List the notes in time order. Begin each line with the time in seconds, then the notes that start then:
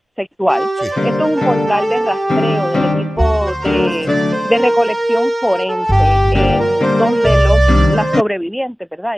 0.49 G4
0.79 D5
0.91 C5
0.96 D3 G3 A#3 D4
1.23 A#4
1.36 A4
1.41 D3 G3 A#3 D4
1.67 G4
1.81 A4
2.05 G4
2.30 D#3 G3 C4 D4
2.74 D#3 G3 C4 D4
3.18 D2 F#4
3.47 C5
3.62 D3 F#3 A#4
3.66 A3 D4
3.87 C5
4.07 D3 F#3 A3 D4 D5
4.32 C5
4.54 A#4
5.69 A4
5.89 G1 G4
6.35 D3 G3 A#3 D4 G4
6.59 A#4
6.80 D3 G3 A#3 D4 C5
7.04 A#4
7.24 C2 D5
7.68 D#3 G3 C4 D4
7.93 C5
8.13 D#3 G3 C4 D4 D#5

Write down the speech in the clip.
sexual. Esto es un portal de rastreo del equipo de, recolección forense, em, donde los las sobrevivientes, ¿verdad?